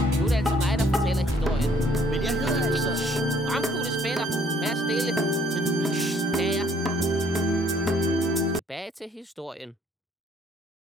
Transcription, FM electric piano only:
0.00 0.23 G3 medium
0.00 0.23 B3 medium
0.00 0.24 D4 medium
0.00 0.24 E4 loud
0.45 0.75 G3 medium
0.45 0.75 B3 medium
0.45 0.75 D4 medium
0.45 0.76 E4 medium
0.79 1.26 G3 medium
0.79 1.26 B3 medium
0.79 1.27 D4 medium
0.79 1.27 G4 medium
1.59 2.42 A#2 medium
1.59 2.43 C4 medium
1.59 2.43 D4 medium
1.59 2.44 F4 medium
1.59 2.44 A4 medium
2.46 3.95 A#2 medium
2.46 3.95 C4 medium
2.46 3.96 D4 medium
2.46 3.96 F4 medium
2.46 3.97 A4 medium
4.29 5.12 D#3 medium
4.29 5.13 A#3 medium
4.29 5.13 D4 medium
4.29 5.14 F4 medium
4.29 5.14 G4 medium
5.16 5.62 D#3 medium
5.16 5.62 A#3 medium
5.16 5.63 D4 medium
5.16 5.63 F4 medium
5.16 5.63 G4 medium
5.65 6.30 D#3 medium
5.65 6.30 A#3 medium
5.65 6.30 D4 medium
5.65 6.31 F4 medium
5.65 6.31 G4 medium
6.33 6.97 F2 medium
6.33 6.97 A3 medium
6.33 6.98 C4 medium
6.33 6.98 E4 medium
6.33 6.98 G4 medium
6.99 7.82 F2 medium
6.99 7.82 A3 medium
6.99 7.83 C4 medium
6.99 7.83 E4 medium
6.99 7.84 G4 medium
7.85 8.59 F2 medium
7.85 8.59 A3 medium
7.85 8.59 C4 medium
7.85 8.59 E4 medium
7.89 8.59 G4 medium

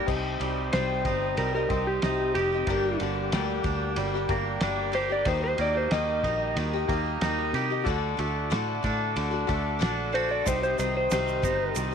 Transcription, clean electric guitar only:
0.09 1.71 C3 medium
0.42 0.73 G3 medium
0.74 1.38 G3 medium
1.06 2.02 D#4 medium
1.39 3.33 G3 medium
1.70 2.68 C4 medium
2.03 2.68 D#4 medium
2.35 4.95 G4 medium
2.68 4.30 G2 medium
3.01 4.63 D3 medium
3.33 3.97 G3 medium
3.66 4.62 D4 medium
3.98 5.26 G3 medium
4.30 5.28 A#3 medium
4.63 5.28 D4 medium
4.95 5.28 G4 medium
5.27 5.90 D#3 medium
5.59 6.87 A#3 medium
5.91 6.55 D#3 medium
6.24 7.21 D#4 medium
6.56 7.86 D#3 medium
6.89 7.86 A#3 medium
7.22 7.87 D#4 medium
7.55 7.87 G4 medium
7.87 8.50 D3 medium
8.20 9.47 A3 medium
8.51 9.15 D3 medium
8.84 9.81 D4 medium
9.17 10.46 D3 medium
9.49 10.46 A3 medium
9.82 10.46 D4 medium
10.15 10.47 F#4 medium
10.47 11.95 C3 medium
10.79 11.11 D#3 medium
11.13 11.76 D#3 medium
11.44 11.95 D#4 medium
11.77 11.95 D#3 medium

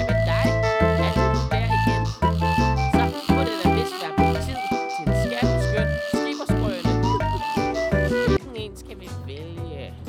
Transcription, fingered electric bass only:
0.09 0.66 A1 medium
0.81 1.09 E2 loud
1.16 1.44 C2 medium
1.52 2.09 A1 loud
2.22 2.51 E2 loud
2.58 2.86 C2 medium
2.94 3.07 E2 medium
3.29 3.42 E2 loud
3.65 3.78 E2 medium
4.19 4.32 E2 medium
4.36 4.50 E1 medium
5.07 5.21 B1 loud
5.43 5.71 B1 medium
5.79 5.93 D2 medium
6.49 6.64 A1 loud
6.85 7.14 A1 medium
7.21 7.35 G1 medium
7.92 8.06 D2 medium
8.27 8.37 D2 loud

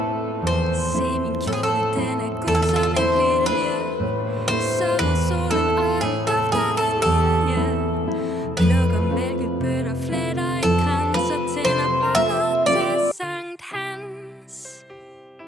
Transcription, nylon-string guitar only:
0.00 0.41 A2 medium
0.00 0.74 A3 medium
0.00 0.74 C4 soft
0.00 0.75 E4 medium
0.42 1.42 E2 medium
0.94 1.76 A3 medium
0.94 1.76 C4 soft
0.94 1.76 E4 medium
1.46 2.45 A2 medium
1.96 2.78 A3 soft
1.96 2.78 C4 soft
1.96 2.78 E4 medium
2.47 3.46 E2 medium
2.98 3.48 A3 medium
2.98 3.49 C4 soft
2.98 3.50 E4 medium
3.50 3.90 A3 soft
3.50 3.91 C4 soft
3.50 3.91 E4 medium
4.00 4.99 A2 medium
4.49 5.31 A3 medium
4.49 5.32 C4 soft
4.49 5.32 E4 medium
5.00 6.00 E2 medium
5.51 6.33 A3 medium
5.51 6.34 C4 soft
5.51 6.34 E4 medium
6.02 7.02 A2 medium
6.53 7.35 A3 soft
6.53 7.35 C4 soft
6.53 7.36 E4 medium
7.05 8.04 E2 medium
7.56 8.06 A3 soft
7.56 8.06 C4 soft
7.56 8.06 E4 medium
8.07 8.48 A3 soft
8.07 8.48 C4 soft
8.07 8.48 E4 medium
8.58 9.57 F2 medium
9.10 9.91 A3 soft
9.10 9.92 C4 soft
9.10 9.92 F4 medium
9.60 10.59 C3 medium
10.11 10.93 A3 medium
10.11 10.93 C4 medium
10.11 10.93 F4 medium
10.63 11.62 F2 medium
11.15 11.96 A3 medium
11.15 11.96 C4 soft
11.15 11.96 F4 medium
11.66 12.64 C3 medium
12.16 12.66 A3 medium
12.16 12.66 C4 soft
12.16 12.67 F4 medium
12.67 13.08 A3 soft
12.67 13.08 C4 soft
12.67 13.08 F4 medium

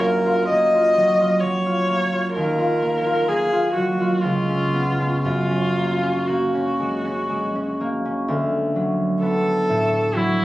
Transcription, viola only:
0.00 0.48 A#4 medium
0.49 1.42 D#5 medium
1.40 2.33 C#5 medium
2.34 3.30 A#4 medium
3.28 3.72 G#4 medium
3.73 4.22 F#4 soft
4.21 5.23 F4 medium
5.23 6.29 F4 medium
6.27 7.80 F#4 soft
9.22 10.18 A4 medium
10.17 10.44 E4 medium

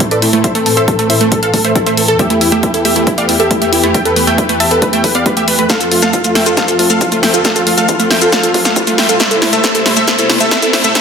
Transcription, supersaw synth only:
0.00 0.09 E4 medium
0.11 0.20 B4 medium
0.11 0.20 D5 medium
0.22 0.31 E4 medium
0.33 0.42 E4 medium
0.44 0.53 C5 medium
0.44 0.53 E5 loud
0.55 0.64 A4 medium
0.66 0.75 A4 medium
0.77 0.86 C5 medium
0.77 0.86 E5 medium
0.88 0.97 A4 medium
0.99 1.08 A4 medium
1.10 1.19 C5 medium
1.10 1.19 E5 medium
1.21 1.30 A4 medium
1.32 1.41 A4 medium
1.43 1.52 A4 medium
1.43 1.51 F5 medium
1.54 1.62 A4 medium
1.65 1.73 C5 medium
1.65 1.73 E5 medium
1.76 1.84 A4 medium
1.86 1.95 C5 medium
1.86 1.95 E5 medium
1.97 2.06 A4 medium
2.08 2.17 A4 medium
2.19 2.28 G4 medium
2.19 2.28 E5 loud
2.30 2.39 E4 medium
2.41 2.50 E4 medium
2.52 2.61 G4 medium
2.52 2.61 E5 medium
2.63 2.72 E4 medium
2.74 2.83 E4 medium
2.85 2.94 G4 medium
2.85 2.94 E5 medium
2.96 3.05 E4 medium
3.07 3.16 E4 medium
3.18 3.27 D5 medium
3.18 3.27 F5 medium
3.29 3.38 E4 medium
3.40 3.49 G4 medium
3.40 3.49 E5 medium
3.51 3.60 E4 medium
3.62 3.70 G4 medium
3.62 3.70 E5 medium
3.73 3.81 E4 medium
3.84 3.92 E4 medium
3.94 4.03 E5 medium
3.94 4.03 G5 medium
4.05 4.14 B4 medium
4.16 4.25 B4 medium
4.27 4.36 E5 medium
4.27 4.36 G5 medium
4.38 4.47 B4 medium
4.49 4.58 B4 medium
4.60 4.69 E5 medium
4.60 4.69 A5 medium
4.71 4.80 B4 medium
4.82 4.91 B4 medium
4.93 5.02 E5 medium
4.93 5.02 G5 medium
5.04 5.13 B4 medium
5.15 5.24 D5 medium
5.15 5.24 F5 medium
5.26 5.35 B4 medium
5.37 5.46 G4 medium
5.37 5.46 E5 medium
5.48 5.57 B4 medium
5.59 5.68 B4 medium
5.70 5.79 A4 medium
5.70 5.79 F5 medium
5.81 5.89 F4 medium
5.92 6.00 F4 medium
6.03 6.11 A4 medium
6.03 6.11 F5 medium
6.14 6.22 F4 medium
6.24 6.33 F4 medium
6.35 6.44 E5 medium
6.35 6.44 G5 medium
6.46 6.55 F4 medium
6.57 6.66 A4 medium
6.57 6.66 F5 medium
6.68 6.77 F4 medium
6.79 6.88 F4 medium
6.90 6.99 A4 medium
6.90 6.99 F5 medium
7.01 7.10 F4 medium
7.12 7.21 F4 medium
7.23 7.32 E5 medium
7.23 7.32 G5 medium
7.34 7.43 F4 medium
7.45 7.54 A4 medium
7.45 7.54 F5 medium
7.56 7.65 F4 medium
7.67 7.76 F4 medium
7.78 7.86 A4 medium
7.78 7.86 F5 medium
7.89 7.97 F4 medium
7.99 8.08 F4 medium
8.10 8.19 E5 medium
8.10 8.19 G5 medium
8.21 8.30 F4 medium
8.32 8.41 A4 medium
8.32 8.41 F5 medium
8.43 8.52 F4 medium
8.54 8.63 F4 medium
8.65 8.74 A4 medium
8.65 8.74 F5 medium
8.76 8.85 F4 medium
8.87 8.96 F4 medium
8.98 9.07 E5 medium
8.98 9.07 G5 medium
9.09 9.18 F4 medium
9.20 9.29 A4 medium
9.20 9.29 E5 loud
9.31 9.40 E4 medium
9.42 9.51 E4 medium
9.53 9.62 A4 medium
9.53 9.62 E5 medium
9.64 9.73 A4 medium
9.64 9.73 E5 loud
9.75 9.84 E4 medium
9.86 9.95 E4 medium
9.97 10.05 A4 medium
9.97 10.05 E5 loud
10.08 10.16 A4 medium
10.08 10.16 E5 loud
10.19 10.27 E4 medium
10.29 10.38 E4 medium
10.40 10.49 A4 medium
10.40 10.49 E5 loud
10.51 10.60 A4 medium
10.51 10.60 E5 medium
10.62 10.71 E4 medium
10.73 10.82 E4 medium
10.84 10.93 A4 medium
10.84 10.93 E5 medium
10.95 11.00 A4 medium
10.95 11.00 E5 loud

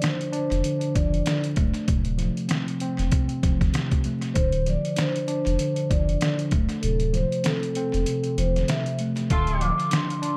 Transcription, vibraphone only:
0.04 0.31 C5 medium
0.34 0.92 C5 medium
0.95 1.41 D5 medium
4.34 4.63 C5 medium
4.69 4.96 D5 medium
5.01 5.26 C5 medium
5.27 5.86 C5 medium
5.90 6.36 D5 medium
6.82 7.10 A4 medium
7.14 7.42 C5 medium
7.44 7.72 A4 medium
7.74 8.33 A4 medium
8.38 8.66 C5 medium
8.69 8.96 E5 medium
9.32 9.59 C6 loud
9.61 9.89 D6 medium
9.95 10.22 C6 medium
10.24 10.36 C6 medium

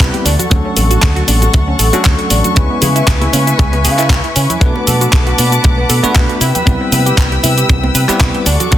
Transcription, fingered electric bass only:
0.25 0.35 D2 medium
0.51 0.61 D2 loud
0.77 0.95 A1 medium
1.03 1.22 D2 medium
1.28 1.47 A1 medium
1.54 1.73 D2 loud
1.79 1.89 A1 loud
2.06 2.15 D2 medium
2.30 2.40 A1 medium
2.57 2.66 C#2 loud
2.82 3.01 C#3 medium
3.07 3.26 C#2 medium
3.33 3.52 C#3 medium
3.59 3.86 C#2 loud
3.85 4.11 C#3 medium
4.09 4.20 C#2 loud
4.36 4.46 C#3 medium
4.61 4.71 B1 loud
4.87 5.06 B2 medium
5.13 5.32 B1 medium
5.38 5.57 B2 medium
5.64 5.83 B1 loud
5.89 5.99 B2 loud
6.03 muted fingered electric bass stroke soft
6.16 6.25 B1 medium
6.41 6.51 C3 medium
6.67 6.77 C2 loud
6.92 7.11 C3 medium
7.17 7.36 C2 medium
7.44 7.62 C3 medium
7.70 7.88 C2 loud
7.95 8.05 C3 loud
8.09 muted fingered electric bass stroke soft
8.20 8.30 C2 medium
8.46 8.56 D2 medium
8.72 8.77 D2 loud

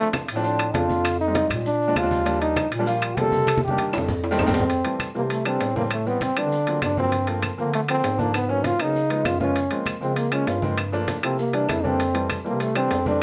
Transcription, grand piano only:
0.00 0.20 F3 medium
0.00 0.20 A3 medium
0.00 0.20 C4 medium
0.00 0.20 D4 medium
0.35 0.41 F3 medium
0.35 0.41 A3 medium
0.35 0.41 C4 medium
0.35 0.41 D4 loud
0.43 0.65 F3 medium
0.43 0.65 A3 medium
0.43 0.65 C4 medium
0.43 0.65 D4 medium
0.73 1.04 F3 medium
0.73 1.04 A3 medium
0.73 1.04 C4 medium
0.73 1.05 D4 medium
1.27 1.65 G3 medium
1.27 1.66 G#3 medium
1.27 1.66 C4 medium
1.27 1.66 D#4 medium
1.88 1.99 F3 medium
1.88 1.99 G#3 medium
1.88 1.99 C4 medium
1.88 1.99 D4 medium
2.02 2.19 F3 medium
2.02 2.19 G#3 medium
2.02 2.19 C4 medium
2.02 2.19 D4 loud
2.25 2.63 F3 medium
2.25 2.63 G3 medium
2.25 2.63 A#3 medium
2.25 2.63 D4 medium
2.79 2.84 F3 medium
2.79 2.85 G3 medium
2.79 2.85 A#3 medium
2.79 2.85 D4 medium
2.86 3.08 F3 medium
2.86 3.08 G3 medium
2.86 3.08 A#3 medium
2.86 3.08 F4 medium
3.17 3.47 F3 medium
3.17 3.48 G3 medium
3.17 3.48 A#3 medium
3.17 3.48 C4 medium
3.70 4.08 D#3 medium
3.70 4.08 G3 medium
3.70 4.08 A#3 medium
3.70 4.09 D4 medium
4.31 4.42 D#3 loud
4.31 4.42 G3 loud
4.31 4.42 A3 loud
4.31 4.42 C4 loud
4.46 4.62 D#3 loud
4.46 4.62 G3 medium
4.46 4.63 A3 loud
4.46 4.63 C4 loud
4.84 5.06 E3 medium
4.84 5.06 G3 medium
4.84 5.06 A3 medium
4.84 5.06 C4 medium
5.15 5.36 E3 medium
5.15 5.36 G3 medium
5.15 5.36 A3 medium
5.15 5.36 C4 medium
5.45 5.66 E3 medium
5.45 5.67 G3 medium
5.45 5.67 A3 medium
5.45 5.67 D4 medium
5.75 5.91 E3 medium
5.75 5.91 G3 medium
5.75 5.91 A3 medium
5.75 5.91 C4 medium
6.06 6.27 E3 medium
6.06 6.27 G3 medium
6.06 6.28 B3 medium
6.06 6.28 C4 medium
6.37 6.52 E3 medium
6.37 6.52 G3 medium
6.37 6.52 B3 medium
6.37 6.52 C4 medium
6.67 6.88 F3 medium
6.67 6.88 F#3 medium
6.67 6.89 A#3 medium
6.67 6.89 C4 medium
6.97 7.13 F3 medium
6.97 7.13 F#3 medium
6.97 7.13 A#3 medium
6.97 7.13 C4 medium
7.27 7.49 F3 medium
7.27 7.49 A3 medium
7.27 7.49 A#3 medium
7.27 7.49 C4 medium
7.58 7.79 F3 medium
7.58 7.79 A3 medium
7.58 7.79 A#3 medium
7.58 7.80 C4 medium
7.88 8.10 F3 medium
7.88 8.10 A3 medium
7.88 8.10 A#3 medium
7.88 8.10 C4 medium
8.18 8.34 F3 medium
8.18 8.34 A3 medium
8.18 8.34 A#3 medium
8.18 8.34 D4 medium
8.48 8.70 F#3 medium
8.48 8.70 A#3 medium
8.48 8.70 B3 medium
8.48 8.71 C#4 medium
8.79 8.94 F#3 medium
8.79 8.95 A#3 medium
8.79 8.95 B3 medium
8.79 8.95 C#4 medium
9.10 9.31 F3 medium
9.10 9.31 G#3 medium
9.10 9.32 B3 medium
9.10 9.32 D#4 medium
9.40 9.56 F3 medium
9.40 9.56 G#3 medium
9.40 9.56 B3 medium
9.40 9.56 F4 medium
9.71 9.92 F3 medium
9.71 9.92 G#3 medium
9.71 9.93 A#3 medium
9.71 9.93 C4 medium
10.01 10.22 F3 medium
10.01 10.23 G#3 medium
10.01 10.23 A#3 medium
10.01 10.23 C4 medium
10.31 10.53 F3 medium
10.31 10.53 G#3 medium
10.31 10.53 A#3 medium
10.31 10.53 C#4 medium
10.62 10.77 F3 medium
10.62 10.78 G#3 medium
10.62 10.78 A#3 medium
10.62 10.78 C4 medium
10.92 11.14 F3 medium
10.92 11.14 A3 medium
10.92 11.14 A#3 medium
10.92 11.14 D4 loud
11.22 11.38 F3 medium
11.22 11.38 A3 medium
11.22 11.38 A#3 medium
11.22 11.38 E4 medium
11.53 11.75 E3 medium
11.53 11.75 G3 medium
11.53 11.75 A#3 medium
11.53 11.75 D4 medium
11.83 11.99 E3 medium
11.83 11.99 G3 medium
11.83 11.99 A#3 medium
11.83 11.99 D4 medium
12.14 12.36 E3 medium
12.14 12.36 G3 medium
12.14 12.36 A3 medium
12.14 12.36 C4 medium
12.44 12.66 E3 medium
12.44 12.66 G3 medium
12.44 12.66 A3 medium
12.44 12.67 C4 medium
12.75 12.97 E3 medium
12.75 12.97 G3 medium
12.75 12.97 A3 medium
12.75 12.97 D4 medium
13.06 13.23 E3 medium
13.06 13.23 G3 medium
13.06 13.23 A3 medium
13.06 13.23 C4 medium

